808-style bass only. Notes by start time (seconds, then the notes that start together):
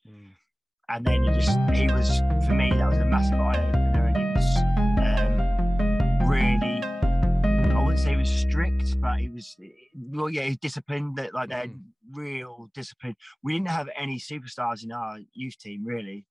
1.07 C2
1.48 C3
1.68 C2
2.71 C2
3.53 D#2
3.64 C2
3.74 C2
3.94 C2
4.36 F1
4.97 F1
6.00 F1
7.03 F1
7.23 F1
7.44 G#1
7.64 C2